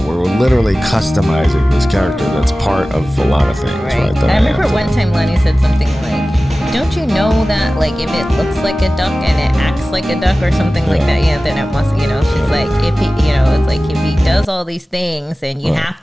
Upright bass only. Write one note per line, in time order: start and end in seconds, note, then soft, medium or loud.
0.00 0.40 A#1 loud
0.48 0.70 G1 loud
0.74 0.93 A#1 medium
0.96 1.38 D#2 loud
1.45 1.86 C2 medium
1.93 2.35 A#1 medium
2.43 2.84 A#1 medium
2.91 3.33 C#2 loud
3.40 3.82 F2 medium
3.89 4.31 C#2 loud
4.39 4.61 D#2 loud
4.64 4.84 D#2 medium
4.88 5.29 G#1 loud
5.37 5.78 C2 medium
5.85 6.36 D#2 loud
6.34 6.56 C#2 medium
6.59 6.79 A#1 medium
6.82 7.24 D#2 loud
7.32 7.73 C#2 medium
7.80 8.22 A#1 loud
8.30 8.52 G1 loud
8.55 8.75 A#1 medium
8.78 9.20 D#2 loud
9.27 9.69 C2 medium
9.76 10.18 A#1 medium
10.26 10.48 C2 loud
10.51 10.71 G#1 loud
10.74 11.16 C#2 loud
11.23 11.65 A#1 medium
11.73 12.14 G#1 loud
12.22 12.44 G1 medium
12.47 12.67 D#2 medium
12.71 13.12 G#1 loud
13.19 13.61 C2 medium
13.68 14.19 D#2 loud
14.17 14.40 C#2 medium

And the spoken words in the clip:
We're literally customizing this character that's part of a lot of things, right? that I remember to one them. time Lenny said something like. Don't you know that like if it looks like a duck and it acts like a duck or something like that, you know, then it must, you know, she's like if he, you know, it's like if he does all these things, then you have